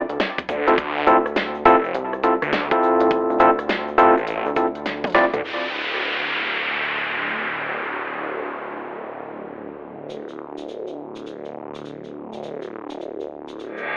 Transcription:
0.09 0.18 D2 medium
0.09 closed hi-hat soft
0.09 shaker soft
0.20 snare loud
0.20 closed hi-hat medium
0.20 shaker soft
0.38 kick loud
0.38 closed hi-hat medium
0.38 shaker soft
0.49 0.76 D2 medium
0.49 kick loud
0.49 shaker medium
0.66 0.73 C4 medium
0.66 0.73 E4 medium
0.66 0.73 F4 medium
0.66 0.73 A4 medium
0.66 closed hi-hat medium
0.66 shaker soft
0.77 1.05 D2 medium
0.77 kick loud
0.77 closed hi-hat medium
0.77 shaker soft
0.97 shaker soft
1.07 1.64 D2 loud
1.07 1.17 C4 loud
1.07 1.17 E4 medium
1.07 1.17 F4 medium
1.07 1.17 A4 loud
1.07 closed hi-hat medium
1.07 shaker medium
1.26 cross-stick soft
1.26 shaker soft
1.36 snare loud
1.36 closed hi-hat medium
1.36 shaker medium
1.55 shaker soft
1.65 1.93 F1 loud
1.65 1.75 C4 loud
1.65 1.75 E4 medium
1.65 1.75 F4 medium
1.65 1.75 A4 loud
1.65 closed hi-hat medium
1.65 shaker medium
1.84 shaker soft
1.95 2.39 C2 loud
1.95 closed hi-hat medium
1.95 shaker soft
2.13 cross-stick soft
2.13 shaker soft
2.24 2.33 C4 medium
2.24 2.33 E4 medium
2.24 2.33 F4 medium
2.24 2.33 A4 medium
2.24 kick medium
2.24 closed hi-hat medium
2.24 shaker medium
2.42 2.51 D2 loud
2.42 cross-stick medium
2.42 closed hi-hat soft
2.42 shaker soft
2.53 2.68 D2 loud
2.53 snare loud
2.53 closed hi-hat medium
2.53 shaker soft
2.71 3.38 C4 medium
2.71 3.38 E4 medium
2.71 3.38 F4 medium
2.71 3.38 A4 loud
2.71 kick loud
2.71 closed hi-hat medium
2.71 shaker soft
2.83 shaker medium
3.00 3.27 A1 loud
3.00 closed hi-hat medium
3.00 shaker soft
3.11 kick loud
3.11 closed hi-hat medium
3.11 shaker medium
3.30 3.39 D2 medium
3.30 shaker soft
3.40 3.97 D2 loud
3.40 3.50 C4 medium
3.40 3.50 E4 medium
3.40 3.50 F4 medium
3.40 3.50 A4 medium
3.40 closed hi-hat medium
3.40 shaker medium
3.59 cross-stick soft
3.59 closed hi-hat soft
3.59 shaker soft
3.69 snare loud
3.69 closed hi-hat medium
3.69 shaker soft
3.88 shaker soft
3.98 4.43 A1 loud
3.98 4.14 C4 loud
3.98 4.14 E4 medium
3.98 4.14 F4 medium
3.98 4.14 A4 loud
3.98 closed hi-hat medium
3.98 shaker medium
4.17 shaker soft
4.27 closed hi-hat medium
4.27 shaker soft
4.46 5.31 D2 loud
4.46 shaker soft
4.56 4.66 C4 medium
4.56 4.66 E4 medium
4.56 4.66 F4 medium
4.56 4.66 A4 medium
4.56 kick medium
4.56 closed hi-hat medium
4.56 shaker medium
4.75 closed hi-hat soft
4.75 shaker soft
4.86 snare medium
4.86 closed hi-hat medium
4.86 shaker medium
5.04 kick loud
5.04 closed hi-hat soft
5.04 high tom medium
5.04 shaker soft
5.07 closed hi-hat soft
5.10 closed hi-hat soft
5.12 5.24 C4 medium
5.12 5.24 E4 medium
5.12 5.24 F4 medium
5.12 5.24 D5 loud
5.12 kick loud
5.12 snare medium
5.12 closed hi-hat medium
5.12 shaker medium
5.33 5.42 D2 medium
5.33 closed hi-hat medium
5.33 mid tom medium
5.33 shaker soft
5.44 downlifter medium
10.10 shaker medium
10.28 shaker soft
10.58 shaker medium
10.69 shaker medium
10.87 shaker soft
11.16 shaker medium
11.27 shaker medium
11.45 shaker soft
11.75 shaker medium
11.85 shaker medium
12.04 shaker soft
12.33 shaker medium
12.43 shaker medium
12.62 shaker soft
12.90 shaker medium
13.01 shaker medium
13.20 shaker soft
13.48 shaker medium
13.59 reverse cymbal medium
13.59 shaker medium
13.77 shaker soft

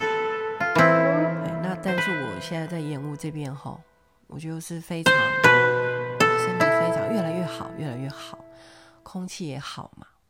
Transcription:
0.00 1.89 A4 medium
0.00 1.91 A4 medium
0.00 0.97 B4 medium
0.00 1.59 B4 medium
0.60 0.84 F4 soft
0.75 3.10 E3 soft
0.75 1.27 C4 medium
0.75 3.05 E4 medium
1.27 3.05 E4 medium
1.88 2.04 C5 soft
1.98 3.75 B4 medium
5.06 5.50 C5 medium
5.06 5.51 C5 medium
5.44 7.79 B2 soft
5.44 7.22 B4 medium
5.44 7.23 B4 medium
6.20 8.11 A4 medium
6.60 9.11 E4 soft
6.60 9.11 E4 medium

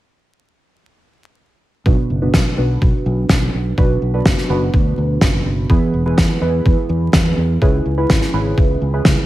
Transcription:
1.86 1.95 B1 medium
1.86 2.19 B2 medium
1.86 2.19 B3 medium
1.86 2.19 D4 medium
1.86 2.19 F#4 medium
1.86 2.19 B4 medium
1.86 kick loud
2.10 2.28 F#1 medium
2.22 2.55 B2 medium
2.22 2.55 B3 medium
2.22 2.55 D4 medium
2.22 2.55 F#4 medium
2.22 2.55 B4 loud
2.34 2.43 B1 medium
2.34 kick loud
2.34 snare loud
2.58 2.77 B1 medium
2.58 3.75 B2 medium
2.58 3.75 B3 medium
2.58 3.75 D4 medium
2.58 3.75 F#4 medium
2.58 3.75 B4 loud
2.82 2.91 B1 medium
2.82 kick loud
3.06 3.24 B1 medium
3.29 3.48 B1 medium
3.29 kick loud
3.29 snare loud
3.54 3.72 B1 medium
3.78 3.96 B1 medium
3.78 4.11 B2 medium
3.78 4.11 B3 medium
3.78 4.11 D4 medium
3.78 4.11 F#4 medium
3.78 4.11 B4 loud
3.78 kick loud
4.02 4.20 B1 medium
4.14 4.47 B2 medium
4.14 4.47 B3 medium
4.14 4.47 D4 medium
4.14 4.47 F#4 medium
4.14 4.47 B4 loud
4.26 4.35 F#1 loud
4.26 kick loud
4.26 snare loud
4.37 snare soft
4.50 4.68 F#1 loud
4.50 5.67 B2 medium
4.50 5.67 B3 medium
4.50 5.67 D4 medium
4.50 5.67 F#4 medium
4.50 5.67 B4 loud
4.74 4.92 D2 medium
4.74 kick loud
4.98 5.16 D2 medium
5.21 5.40 F#1 medium
5.21 kick loud
5.21 snare loud
5.46 5.64 F#1 medium
5.70 5.79 E2 medium
5.70 6.03 E3 medium
5.70 6.03 B3 medium
5.70 6.03 E4 medium
5.70 6.03 G#4 medium
5.70 6.03 B4 loud
5.70 kick loud
5.94 6.12 E1 medium
6.06 6.39 E3 medium
6.06 6.39 B3 medium
6.06 6.39 E4 medium
6.06 6.39 G#4 medium
6.06 6.39 B4 loud
6.18 6.27 E2 medium
6.18 kick loud
6.18 snare loud
6.41 6.60 E2 medium
6.41 7.59 E3 loud
6.41 7.59 B3 medium
6.41 7.59 E4 medium
6.41 7.59 G#4 medium
6.41 7.59 B4 loud
6.66 6.75 E2 medium
6.66 kick loud
6.89 7.08 E2 loud
7.13 7.32 E2 medium
7.13 kick loud
7.13 snare loud
7.37 7.56 E2 medium
7.62 7.80 C#2 medium
7.62 7.95 C#3 medium
7.62 7.95 C#4 medium
7.62 7.95 E4 medium
7.62 7.95 G#4 medium
7.62 7.95 B4 loud
7.62 kick loud
7.85 8.04 C#2 medium
7.98 8.31 C#3 medium
7.98 8.31 C#4 medium
7.98 8.31 E4 medium
7.98 8.31 G#4 medium
7.98 8.31 B4 loud
8.10 8.19 G#1 medium
8.10 kick loud
8.10 snare loud
8.22 snare soft
8.33 8.52 G#1 medium
8.33 8.91 C#3 loud
8.33 8.91 C#4 medium
8.33 8.91 E4 medium
8.33 8.91 G#4 medium
8.33 8.91 B4 loud
8.58 8.76 C#2 medium
8.58 kick loud
8.82 9.00 C#2 medium
8.94 9.25 C#3 medium
8.94 9.25 C#4 medium
8.94 9.25 E4 medium
8.94 9.25 G#4 medium
8.94 9.25 B4 medium
9.05 9.15 C#2 medium
9.05 kick loud
9.05 snare loud

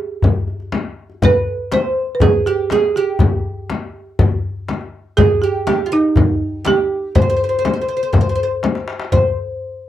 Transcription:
0.00 0.44 G4 medium
0.22 darbuka dum medium
0.22 frame drum medium
0.36 darbuka ka soft
0.48 darbuka ka soft
0.60 darbuka ka soft
0.72 darbuka tek medium
0.72 frame drum medium
1.10 darbuka ka soft
1.22 1.72 B4 medium
1.22 1.74 B4 medium
1.22 darbuka dum medium
1.22 frame drum medium
1.72 2.21 C5 medium
1.72 2.17 C5 medium
1.72 darbuka tek medium
1.72 frame drum medium
2.15 2.21 B4 medium
2.20 2.47 G#4 medium
2.20 darbuka dum medium
2.20 frame drum medium
2.33 darbuka ka soft
2.46 2.71 G4 medium
2.46 2.72 G4 medium
2.70 2.96 G#4 medium
2.70 2.97 G#4 medium
2.70 darbuka tek medium
2.70 frame drum medium
2.82 darbuka ka soft
2.96 4.40 G4 medium
3.19 darbuka dum medium
3.19 frame drum medium
3.70 darbuka tek medium
3.70 frame drum medium
4.19 darbuka dum medium
4.19 frame drum medium
4.32 darbuka ka soft
4.68 darbuka tek medium
4.68 frame drum medium
4.81 darbuka ka soft
5.17 5.42 G#4 medium
5.17 frame drum medium
5.17 darbuka dum medium
5.42 5.65 G4 medium
5.42 5.66 G4 medium
5.67 5.85 G4 medium
5.67 5.92 G4 medium
5.67 darbuka tek medium
5.67 frame drum medium
5.86 5.91 F4 soft
5.92 6.68 D#4 medium
6.16 darbuka dum medium
6.16 frame drum medium
6.29 darbuka ka soft
6.65 7.15 G4 medium
6.65 7.17 G4 medium
6.65 darbuka tek medium
6.65 frame drum medium
6.78 darbuka ka soft
7.15 7.21 C5 medium
7.15 8.59 C5 medium
7.15 frame drum medium
7.15 darbuka dum medium
7.22 7.28 C5 medium
7.30 7.35 C5 medium
7.37 7.43 C5 soft
7.41 7.48 C5 soft
7.41 darbuka ka soft
7.49 7.57 C5 soft
7.53 darbuka ka soft
7.59 7.64 C5 medium
7.65 7.72 C5 soft
7.65 darbuka tek medium
7.65 frame drum medium
7.74 7.80 C5 soft
7.74 darbuka ka soft
7.81 7.87 C5 soft
7.88 7.95 C5 soft
7.97 8.02 C5 soft
8.03 8.10 C5 medium
8.13 8.19 C5 soft
8.13 darbuka dum medium
8.13 frame drum medium
8.21 8.27 C5 medium
8.29 8.34 C5 soft
8.36 8.42 C5 medium
8.43 8.49 C5 soft
8.63 darbuka tek medium
8.63 frame drum medium
8.75 darbuka ka medium
8.88 darbuka tek medium
9.00 darbuka ka medium
9.12 9.35 C5 medium
9.12 darbuka dum medium
9.12 frame drum medium

